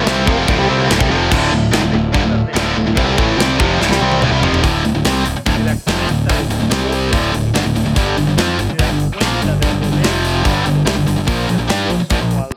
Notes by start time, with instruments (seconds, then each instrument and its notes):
Already playing: pipe organ D3 A3 E4 F4
0.06 picked electric bass C2, distorted electric guitar C3 G3 C4, snare, china
0.27 picked electric bass F1, distorted electric guitar F2 C3 F3, kick
0.48 picked electric bass D1, distorted electric guitar D2 A2, kick, china
0.58 picked electric bass C2, distorted electric guitar C3 G3
0.69 picked electric bass C2, distorted electric guitar C3 G3 C4
0.89 picked electric bass D1, distorted electric guitar D2 A2, snare, china
1.00 picked electric bass C2, distorted electric guitar C3 G3, kick
1.10 picked electric bass F1, distorted electric guitar F2 C3 F3
1.31 picked electric bass D1, distorted electric guitar D2 A2 D3, kick, china, crash
1.52 picked electric bass D1, distorted electric guitar D2 A2
1.72 picked electric bass G#1, distorted electric guitar G#2 D#3, snare, china
1.82 picked electric bass D1, distorted electric guitar D2 A2
1.93 picked electric bass D1, distorted electric guitar D2 A2
2.13 picked electric bass G1, distorted electric guitar G2 D3, kick, china
2.23 picked electric bass D1, distorted electric guitar D2 A2
2.55 picked electric bass D1, distorted electric guitar D2 A2 D3, snare, china
2.75 picked electric bass D1, distorted electric guitar D2 A2
2.85 picked electric bass D1, distorted electric guitar D2 A2
2.97 picked electric bass C2, distorted electric guitar C3 G3 C4, kick, china
3.18 picked electric bass A1, distorted electric guitar A2 E3 A3, kick
3.37 picked electric bass C2, distorted electric guitar C3 G3 C4, snare, china
3.60 picked electric bass F1, distorted electric guitar F2 C3 F3, kick
3.80 picked electric bass D1, distorted electric guitar D2 A2, snare
3.89 picked electric bass C2, distorted electric guitar C3 G3, snare
4.01 picked electric bass C2, distorted electric guitar C3 G3 C4
4.12 high tom
4.21 picked electric bass D1, distorted electric guitar D2 A2, mid tom
4.32 picked electric bass C2, distorted electric guitar C3 G3
4.41 picked electric bass F1, distorted electric guitar F2 C3 F3, floor tom
4.54 floor tom
4.63 picked electric bass D1, distorted electric guitar D2 A2 D3, kick, open hi-hat
4.84 picked electric bass D1, distorted electric guitar D2 A2, open hi-hat
4.94 picked electric bass D1, distorted electric guitar D2 A2
5.05 picked electric bass C2, distorted electric guitar C3 G3 C4, snare, open hi-hat
5.25 picked electric bass D1, distorted electric guitar D2 A2, open hi-hat
5.36 muted distorted electric guitar stroke
5.46 picked electric bass D1, distorted electric guitar D2 A2, kick, open hi-hat
5.56 picked electric bass D1, distorted electric guitar D2 A2
5.68 open hi-hat
5.87 picked electric bass F1, distorted electric guitar F2 C3 F3, snare, open hi-hat
6.09 picked electric bass D1, distorted electric guitar D2 A2, open hi-hat
6.29 picked electric bass D1, distorted electric guitar D2 A2, kick, open hi-hat
6.40 picked electric bass D1, distorted electric guitar D2 A2
6.49 picked electric bass D1, distorted electric guitar D2 A2, open hi-hat
6.61 picked electric bass D1, distorted electric guitar D2 A2
6.70 picked electric bass C2, distorted electric guitar C3 G3 C4, snare, open hi-hat
6.92 open hi-hat
7.12 picked electric bass D1, distorted electric guitar D2 A2 D3, kick, open hi-hat
7.33 picked electric bass D1, distorted electric guitar D2 A2, open hi-hat
7.54 picked electric bass G1, distorted electric guitar G2 D3, snare, open hi-hat
7.64 picked electric bass D1, distorted electric guitar D2 A2
7.75 picked electric bass D1, distorted electric guitar D2 A2, open hi-hat
7.85 picked electric bass D1, distorted electric guitar D2 A2
7.95 picked electric bass G1, distorted electric guitar G2 D3 G3, kick, open hi-hat
8.17 picked electric bass G1, distorted electric guitar G2 D3, open hi-hat
8.27 picked electric bass G1, distorted electric guitar G2 D3
8.37 picked electric bass F2, distorted electric guitar F3 C4 F4, snare, open hi-hat
8.58 picked electric bass G1, distorted electric guitar G2 D3, open hi-hat
8.69 muted distorted electric guitar stroke, muted picked electric bass stroke
8.78 picked electric bass G1, distorted electric guitar G2 D3, kick, open hi-hat
8.89 picked electric bass G1, distorted electric guitar G2 D3
9.00 open hi-hat
9.20 picked electric bass A#1, distorted electric guitar A#2 F3 A#3, snare, open hi-hat
9.42 picked electric bass G1, distorted electric guitar G2 D3, open hi-hat
9.61 picked electric bass G1, distorted electric guitar G2 D3, kick, open hi-hat
9.71 picked electric bass G1, distorted electric guitar G2 D3
9.81 picked electric bass G1, distorted electric guitar G2 D3, open hi-hat
9.91 picked electric bass G1, distorted electric guitar G2 D3
10.02 picked electric bass F1, distorted electric guitar F2 C3 F3, snare, open hi-hat
10.25 open hi-hat
10.42 picked electric bass G1, distorted electric guitar G2 D3 G3, kick, open hi-hat
10.65 picked electric bass G1, distorted electric guitar G2 D3, open hi-hat
10.85 picked electric bass C2, distorted electric guitar C3 G3, snare, open hi-hat
10.96 picked electric bass G1, distorted electric guitar G2 D3
11.06 picked electric bass G1, distorted electric guitar G2 D3, open hi-hat
11.17 picked electric bass G1, distorted electric guitar G2 D3
11.26 picked electric bass A#1, distorted electric guitar A#2 F3 A#3, kick, open hi-hat
11.48 picked electric bass A#1, distorted electric guitar A#2 F3, open hi-hat
11.58 picked electric bass A#1, distorted electric guitar A#2 F3
11.69 picked electric bass G2, distorted electric guitar G3 D4 G4, snare, open hi-hat
11.89 picked electric bass A#1, distorted electric guitar A#2 F3, open hi-hat
12.01 muted distorted electric guitar stroke
12.10 picked electric bass A#1, distorted electric guitar A#2 F3, kick, open hi-hat
12.20 picked electric bass A#1, distorted electric guitar A#2 F3
12.31 open hi-hat